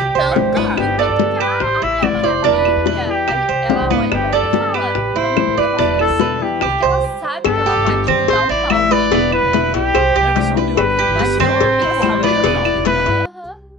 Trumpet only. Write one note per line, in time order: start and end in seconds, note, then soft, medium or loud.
0.00 0.57 G4 medium
0.79 1.00 G4 medium
0.99 1.43 A4 medium
1.41 1.63 B4 medium
1.62 1.84 C5 medium
1.83 2.05 E5 medium
2.03 2.26 D5 medium
2.25 2.45 C5 medium
2.45 3.04 B4 medium
3.09 3.88 G4 medium
4.13 4.35 G4 medium
4.34 4.74 A4 medium
4.75 5.19 B4 medium
5.17 5.61 C5 medium
5.59 6.00 B4 medium
6.01 6.44 A4 loud
6.42 7.25 G4 medium
7.46 8.04 A4 loud
8.29 8.48 C5 loud
8.50 8.73 D5 loud
8.71 8.93 E5 loud
8.92 9.32 D5 loud
9.33 9.71 B4 loud
9.75 10.54 G4 loud
10.78 11.36 B4 loud
11.41 12.20 C5 loud
12.24 12.82 D5 loud
12.86 13.26 B4 loud